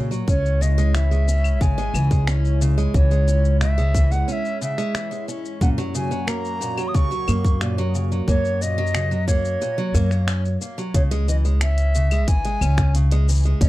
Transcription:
Already playing: A#2 A#3 F#4 C#5
0.11 F#3, shaker
0.28 C#2 G#3 C#4 E4 C#5, kick, shaker
0.46 shaker
0.61 C#3 D#5, shaker
0.78 G#3, shaker
0.94 E3 E5, finger snap, shaker
1.11 G#3, shaker
1.28 C#4, shaker
1.44 claves, shaker
1.61 G#1 C#3 G#5, kick, shaker
1.78 G#3, shaker
1.94 C#2 E3, claves, shaker
2.11 G#3, kick, shaker
2.27 C#4, finger snap, shaker
2.45 shaker
2.61 C#3, shaker
2.78 G#3, shaker
2.94 C#2 E3 C#5, kick, shaker
3.11 G#3, shaker
3.28 C#4, shaker
3.45 shaker
3.61 C#3 E5, finger snap, shaker
3.78 G#3, shaker
3.95 E3, kick, shaker
4.11 G#3 F#5, shaker
4.28 C#4 F#5, shaker
4.32 E5
4.45 shaker
4.61 C#3 E5, shaker
4.78 G#3, finger snap, shaker
4.94 E3, finger snap, shaker
5.11 G#3, shaker
5.28 C#4, shaker
5.45 shaker
5.61 F#2 A#2 A#3 F#4 C#5 F#5, kick, shaker
5.78 F#3, shaker
5.95 C#3 G#5, shaker
6.11 F#3, shaker
6.27 A#3 A#5, finger snap, shaker
6.45 shaker
6.61 A#2, shaker
6.77 F#3, claves, shaker
6.88 D#6
6.94 C#2 C#3 C#6, kick, shaker
7.11 F#3, shaker
7.28 F#2 A#3, claves, shaker
7.45 kick, shaker
7.61 A#2, finger snap, shaker
7.78 F#3, shaker
7.95 C#3, shaker
8.12 F#3, shaker
8.28 F#2 A#3 C#5, kick, shaker
8.45 shaker
8.61 A#2 D#5, shaker
8.78 F#3
8.87 shaker
8.94 C#3, finger snap, shaker
9.11 F#3, shaker
9.28 A#3 C#5, kick, shaker
9.45 shaker
9.62 A#2, shaker
9.78 F#3, shaker
9.94 F#2 A#3, kick, shaker
10.11 A#3, finger snap, shaker
10.28 C#4, finger snap, shaker
10.45 shaker
10.61 A#3, shaker
10.78 F#3, shaker
10.94 C#2 C#3 C#5, kick, closed hi-hat, shaker
11.11 G#3, closed hi-hat, shaker
11.28 E3 D#5, shaker
11.45 G#3, shaker
11.61 C#4 E5, finger snap, closed hi-hat, shaker
11.78 closed hi-hat, shaker
11.95 C#3, shaker
12.11 G#3, closed hi-hat, claves, shaker
12.28 G#1 E3 G#5, kick, closed hi-hat, shaker
12.45 G#3, closed hi-hat, shaker
12.61 C#2 C#4, claves, shaker
12.78 finger snap, kick, closed hi-hat, shaker
12.95 C#3, closed hi-hat, shaker
13.11 G#3, closed hi-hat, shaker
13.29 E3, shaker
13.31 shaker
13.34 shaker
13.37 shaker
13.40 shaker
13.43 G#3, shaker
13.45 shaker
13.61 C#2 C#4 D#5, kick, closed hi-hat, shaker

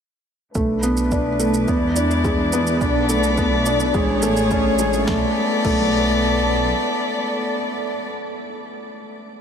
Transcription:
0.54 B1 A3 D4 B4, kick, shaker
0.83 B3, shaker
0.97 shaker
1.11 D4, kick, shaker
1.40 A3, shaker
1.54 shaker
1.68 E2 G#3 B3 E4 D5, kick, shaker
1.96 D4, shaker
2.11 shaker
2.24 G#3, kick, shaker
2.53 B3, shaker
2.67 shaker
2.80 B1 B3 D4 A4 D5, kick, shaker
3.09 A3, shaker
3.23 shaker
3.38 B3, kick, shaker
3.66 D4, shaker
3.80 shaker
3.93 A1 G#3 G#4 C#5, kick, shaker
4.22 A3, shaker
4.37 shaker
4.51 C#4, kick, shaker
4.79 G#3, shaker
4.93 shaker
5.07 B1 A3 B3 A4 D5, kick, snare
5.65 B1 A3, kick, crash

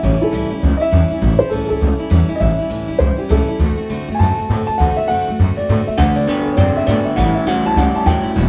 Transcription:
0.02 A1 A2 E3 G3 C#4 E4 C#5
0.20 G3 C#4 E4 A4, muted upright bass stroke
0.32 C#2 A2 E3 G3 C#4 E4
0.50 C#2 G3 C#4 E4
0.60 C#2 E3 G3 C#4 E4
0.77 E4 D#5
0.81 G3 C#4 E5, muted upright bass stroke
0.91 E2 A2 E3 G3 C#4 E4
1.11 G3 C#4 E4, muted upright bass stroke
1.21 A1 A2 E3 G3 C#4 E4
1.39 C#4 E4 C5, muted upright bass stroke
1.43 G3
1.50 C#2 A2 E3 G3 C#4 E4 A4
1.64 G#4
1.69 C#2 G3 C#4 E4 A4
1.80 C#2 E3 G3 C#4 E4
1.99 G3 C#4 E4, muted upright bass stroke
2.10 E2 A2 E3 G3 C#4 E4
2.29 G3 C#4 E4, muted upright bass stroke
2.35 D#5
2.40 A1 A2 E3 G3 C#4 E4 E5
2.58 G3 C#4 E4, muted upright bass stroke
2.70 C#2 A2 E3 G3 C#4 E4
2.88 C#2 G3 C#4 E4
2.98 C#2 E3 G3 C#4 E4 C5
3.17 G3 C#4 E4 G4, muted upright bass stroke
3.28 C#2 A2 E3 G3 C#4 E4 A4
3.48 G3 C#4 E4, muted upright bass stroke
3.59 D2 D3 A3 C4 F#4
3.78 A3 C4 F#4
3.89 F#2 D3 A3 C4 F#4
4.08 F#2 A3 C4 F#4
4.15 G#5
4.19 F#2 D3 A3 C4 F#4 A5
4.38 A3 C4 F#4, muted upright bass stroke
4.49 A2 D3 A3 C4 F#4
4.67 C4 F#4 A5, muted upright bass stroke
4.71 A3
4.78 D2 D3 A3 C4 F#4 F#5
4.96 C4 F#4 E5, muted upright bass stroke
5.01 A3
5.08 F#2 D3 A3 C4 F#4 F#5
5.28 F#2 A3 C4 F#4
5.39 F#2 D3 A3 C4 F#4
5.57 A3 C4 F#4 D5, muted upright bass stroke
5.69 A2 D3 A3 C4 F#4
5.86 A3 C4 F#4 E5, muted upright bass stroke
5.98 D2 D3 A3 C4 F#4 F#5
6.16 A3 C4 F#4 D5, muted upright bass stroke
6.27 F#2 D3 A3 B3 C4 F#4
6.46 F#2 A3 C4 F#4
6.52 C#5
6.57 F#2 D3 A3 C4 F#4 D5
6.77 A3 C4 F#4 E5, muted upright bass stroke
6.87 A2 D3 A3 B3 C4 F#4 D5
7.05 C4 F#4 E5, muted upright bass stroke
7.09 A3
7.16 A1 A2 E3 G3 C#4 E4 F#5
7.34 G3 C#4 E4 E5, muted upright bass stroke
7.46 C#2 A2 E3 F#3 G3 C#4 E4 F#5
7.65 C#2 G3 C#4 E4 A5
7.76 C#2 A2 E3 G3 C#4 E4 F#5
7.94 G3 C#4 E4 A5, muted upright bass stroke
8.06 D#2 A2 E3 F#3 G3 C#4 E4 G5
8.23 G3 C#4 E4, muted upright bass stroke
8.35 E1 E2 B2 E3 G#3 D4 E4

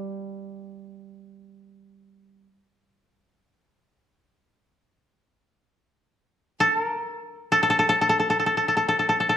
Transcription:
Already playing: G3 G5
6.60 A4
6.80 A#4
7.52 A4
7.63 A4
7.70 A4
7.79 A4
7.89 A4
8.01 A4
8.09 A4
8.20 A4
8.30 A4
8.40 A4
8.46 A4
8.57 A4
8.68 A4
8.77 A4
8.88 A4
8.99 A4
9.09 A4
9.20 A4
9.29 A4

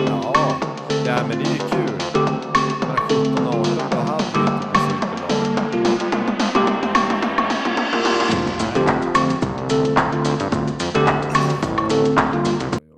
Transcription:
Already playing: F2 D3 A3 C4 G4, riser
0.07 kick, closed hi-hat, mid tom
0.22 closed hi-hat
0.34 D3 A3 C4 G4, open hi-hat, high woodblock
0.50 closed hi-hat
0.62 C2, kick, closed hi-hat, mid tom
0.77 closed hi-hat
0.89 D3 A3 C4 A4, open hi-hat
1.04 F2, closed hi-hat
1.17 F2, kick, closed hi-hat, mid tom
1.32 D3 A3 C4 F4, closed hi-hat
1.44 D2, open hi-hat
1.60 G2, closed hi-hat
1.71 D2 D3 A3 C4 F4, kick, closed hi-hat, mid tom
1.87 closed hi-hat
2.00 F2, open hi-hat
2.14 D2 D3 A3 C4 G4, closed hi-hat
2.27 kick, closed hi-hat, mid tom
2.42 closed hi-hat
2.54 D3 A3 C4 G4, open hi-hat, high woodblock
2.70 closed hi-hat
2.82 A1, kick, closed hi-hat, mid tom
2.97 closed hi-hat, high woodblock
3.09 D3 A3 C4 A4, open hi-hat
3.25 D2, closed hi-hat
3.37 D2, kick, closed hi-hat, mid tom
3.52 D3 G3 A#3 F4, closed hi-hat
3.64 G1, open hi-hat
3.79 C2, closed hi-hat
3.91 G1 D3 G3 A#3 F4, kick, closed hi-hat, mid tom
4.07 closed hi-hat
4.19 A#1, kick, open hi-hat, mid tom
4.34 G1 D3 G3 A#3 G4, closed hi-hat
4.47 kick, closed hi-hat, mid tom
4.62 closed hi-hat
4.74 D3 G3 A#3 G4, open hi-hat, mid tom, high woodblock
4.90 closed hi-hat
5.02 D1, kick, closed hi-hat, mid tom
5.17 closed hi-hat
5.29 D3 G3 A#3 A4, open hi-hat, mid tom
5.45 G1, closed hi-hat
5.57 G1, kick, closed hi-hat, mid tom
5.72 C3 G3 A#3 F4, closed hi-hat
5.85 C2, open hi-hat, mid tom
6.00 F2, closed hi-hat
6.12 C2 C3 G3 A#3 F4, kick, closed hi-hat, mid tom
6.28 closed hi-hat, mid tom
6.40 F2, open hi-hat, mid tom
6.55 C2 C3 G3 A#3 G4, closed hi-hat, mid tom
6.67 kick, closed hi-hat, mid tom
6.83 closed hi-hat, mid tom
6.95 C3 G3 A#3 G4, open hi-hat, mid tom, high woodblock
7.10 closed hi-hat, mid tom
7.22 G1, kick, closed hi-hat, mid tom, reverse cymbal
7.38 closed hi-hat, mid tom, high woodblock
7.50 kick, open hi-hat, mid tom
7.65 C2 C3 G3 A#3 F4, closed hi-hat, mid tom
7.77 C2, kick, closed hi-hat, mid tom
7.92 C3 G3 A#3 F4, closed hi-hat, mid tom
8.04 A#1 C3 G3 A#3 F4, open hi-hat, mid tom
8.20 F2, closed hi-hat, mid tom
8.32 F2 D3 A3 C4 F4, kick, closed hi-hat, crash, sub drop, maracas
8.47 closed hi-hat, maracas
8.59 A2, kick, open hi-hat, maracas
8.75 F2 D3 A3 C4 G4, closed hi-hat, maracas
8.87 kick, clap, closed hi-hat, maracas
9.02 closed hi-hat, maracas
9.15 D3 A3 C4 G4, open hi-hat, high woodblock, maracas
9.30 closed hi-hat, maracas
9.42 C2, kick, closed hi-hat, maracas
9.58 closed hi-hat
9.69 D3 A3 C4 A4, open hi-hat, maracas
9.85 F2, closed hi-hat, maracas
9.97 F2, kick, clap, closed hi-hat, maracas
10.12 D3 A3 C4 F4, closed hi-hat
10.25 D2, open hi-hat, maracas
10.40 G2, closed hi-hat, maracas
10.52 D2 D3 A3 C4 F4, kick, closed hi-hat, maracas
10.68 closed hi-hat, maracas
10.80 F2, open hi-hat, maracas
10.95 D2 D3 A3 C4 G4, closed hi-hat, maracas
11.07 kick, clap, closed hi-hat, maracas
11.22 closed hi-hat, maracas
11.34 D3 A3 C4 G4, open hi-hat, high woodblock, maracas
11.49 closed hi-hat, maracas
11.63 A1, kick, closed hi-hat, maracas
11.78 closed hi-hat, high woodblock
11.90 D3 A3 C4 A4, open hi-hat, maracas
12.05 D2, closed hi-hat, maracas
12.18 D2, kick, clap, closed hi-hat, maracas
12.32 D3 G3 A#3 F4, closed hi-hat
12.45 G1, open hi-hat, maracas
12.60 C2, closed hi-hat, maracas
12.72 G1 D3 G3 A#3 F4, kick, closed hi-hat, maracas

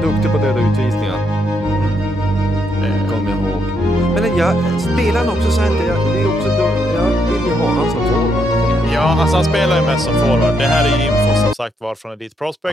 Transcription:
Already playing: G#2 D#4 C5
0.02 G#1 G#2 D#4 C5 D#5 G#5
0.21 D#4 C5 G#5
0.39 D#4 C5 G#5
0.56 G#1 G#2 D#3 D#4 C5 G#5
0.74 D#4 C5 G#5
0.92 D#4 C5 G#5
1.09 G#1 G#2 D#4 C5 D#5 G#5
1.27 D#4 C5 G#5
1.45 D#4 C5 G#5
1.63 G1 G2 D#4 A#4 A#5
1.81 D#4 A#4 A#5
1.98 D#4 A#4 D#5 A#5
2.16 G1 G2 D#4 A#4 A#5
2.35 D#4 A#4 D#5 A#5
2.52 D#4 A#4 A#5
2.70 G1 G2 D#4 A#4 A#5
2.88 G3 D#4 A#4 A#5
3.06 D#4 A#4 D#5 A#5
3.24 G1 G2 D#4 A#4 A#5
3.42 D#4 A#4 D#5 A#5
3.60 D#4 A#4 A#5
3.77 F1 F2 G#3 F4 G#4 G#5
3.96 C4 F4 C6
4.12 G#3 G#4 C5 G#5
4.30 F1 F2 C4 F4 C6
4.47 G#3 G#4 G#5
4.65 C4 F4 G#4 C6
4.82 D#2 D#3 A#3 G4 A#4 G6
5.00 G3 G4 A#4 D#6
5.18 A#3 G4 A#4 D#5 G6
5.35 D#2 G3 A#4 C5 D#5 D#6
5.53 A#3 G4 A#4 G6
5.71 G3 G4 A#4 D#6
5.88 G#1 G#2 D#4 G#4 C5 C6
6.06 C4 D#4 C5 D#6
6.23 D#4 G#4 D5 C6
6.41 G#1 G#2 C4 C5 D#5 D#6
6.59 D#4 G#4 C6
6.76 C4 D#4 C5 D#6
6.93 A#1 A#2 D4 F4 D5 D6
7.11 A#3 D4 A#5
7.28 D4 F4 C5 D6
7.46 A#1 A#2 A#3 D4 A#4 A#5
7.62 D4 F4 D6
7.80 A#3 D4 G#4 A#5
7.98 A#1 A#2 C#4 F#4 C#6
8.15 A#3 A#4 A#5
8.32 C#4 F#4 C#5 C#6
8.49 A#1 A#2 A#3 A#4 A#5
8.67 C#4 F#4 C#6
8.84 A#3 G#4 A#4 A#5
9.02 D#2 D#3 G3 G4 A#4 G5
9.19 A#3 A#4 A#5
9.36 G3 G4 D#5 G5
9.53 D#2 D#3 A#3 A#4 C5 A#5
9.71 G3 G4 G5
9.88 A#3 A#4 A#5
10.06 A#1 A#2 D4 F4 D5 D6
10.24 A#3 D4 A#5
10.41 D4 F4 D#5 D6
10.58 A#1 A#2 A#3 D4 A#4 F5 A#5
10.77 D4 F4 D6
10.92 A#3 D4 D5 A#5
11.10 G#1 G#2 D#4 G#4 D#5 C6
11.28 C4 C5 G#5
11.44 D#4 G#4 C5 C6

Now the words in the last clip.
Duktig på döda utvisningar. Mm. Eh. Kommer jag ihåg. Men jag, spelar han också center? Jag, det är också jag vill ju ha han som forward för igen. Ja, alltså han spelar ju mest som forward. Det här är ju info som sagt var från Elite Prospects.